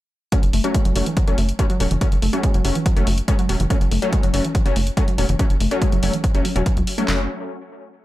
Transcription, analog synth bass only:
0.43 0.50 F#1 loud
0.53 0.61 F#1 medium
0.85 0.93 F#1 loud
0.96 1.03 F#1 medium
1.28 1.35 F#1 medium
1.38 1.53 F#1 medium
1.80 1.88 E1 medium
1.91 1.98 F#1 medium
2.12 2.19 F#1 loud
2.22 2.30 F#1 loud
2.54 2.62 F#1 medium
2.65 2.72 F#1 loud
2.97 3.04 F#1 medium
3.07 3.22 F#1 medium
3.49 3.57 E1 loud
3.60 3.67 F#1 medium
3.81 3.88 F#1 loud
3.91 3.99 F#1 medium
4.23 4.31 F#1 medium
4.34 4.41 F#1 medium
4.66 4.73 F#1 medium
4.76 4.91 F#1 medium
5.18 5.26 E1 medium
5.29 5.36 F#1 medium
5.50 5.57 F#1 loud
5.61 5.68 F#1 medium
5.92 6.00 F#1 loud
6.03 6.10 F#1 loud
6.35 6.42 F#1 medium
6.56 6.63 E1 medium
6.77 6.84 C#2 loud
7.08 7.28 F#1 loud

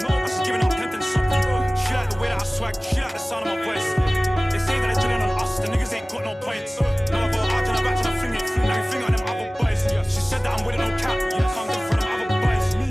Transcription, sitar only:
0.08 0.37 F#4 medium
0.39 0.69 F#4 medium
0.69 1.00 E4 medium
1.00 1.29 F#4 medium
1.30 2.18 F#4 medium
1.91 2.20 C#5 soft
2.21 2.50 C#5 soft
2.52 2.81 C#5 soft
3.14 3.43 C#5 soft
3.45 3.75 E4 medium
3.75 4.05 F#4 medium
4.07 4.36 F#4 medium
4.36 4.67 E4 medium
4.68 4.96 F#4 medium
4.98 5.85 F#4 medium
5.28 5.56 C#5 soft
5.59 5.87 C#5 soft
5.90 6.18 C#5 soft
6.21 6.49 C#5 soft
6.50 6.79 C#5 soft
6.81 7.10 C#5 soft
7.12 7.34 E4 medium
7.35 7.42 A4 medium
7.43 7.72 F#4 medium
7.74 7.94 F#4 medium
7.95 8.02 F#4 medium
8.04 8.32 E4 medium
8.34 8.62 F#4 medium
8.63 9.51 F#4 medium
8.94 9.22 C#5 soft
9.54 9.83 C#5 soft
9.85 10.14 C#5 soft
10.47 10.75 C#5 soft
10.77 11.07 E4 medium
10.77 11.05 C#5 soft
11.08 11.38 F#4 medium
11.38 11.70 F#4 medium
11.38 11.66 C#5 soft
11.69 11.99 E4 medium
12.00 12.28 F#4 medium
12.29 12.87 F#4 medium
12.60 12.87 C#5 soft

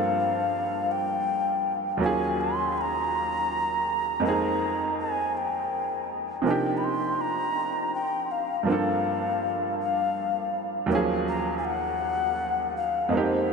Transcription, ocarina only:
0.00 0.93 F5 loud
0.91 1.75 G5 loud
2.03 2.42 G#5 loud
2.41 2.79 C6 loud
2.78 4.25 A#5 loud
2.78 2.82 B5 loud
4.25 4.94 A#5 loud
4.99 5.39 G#5 medium
5.37 6.10 G5 medium
6.47 6.52 G#5 medium
6.51 6.79 G5 loud
6.77 6.86 B5 medium
6.84 7.23 C6 loud
7.21 7.94 A#5 loud
7.95 8.33 G5 loud
8.31 8.68 F5 medium
8.69 9.75 F5 loud
8.69 8.73 F#5 medium
9.81 10.60 F5 loud
10.91 10.99 F5 loud
11.28 11.56 A#5 loud
11.58 11.66 G#5 medium
11.65 12.75 F#5 loud
12.77 13.15 F5 medium
13.14 13.52 C5 medium

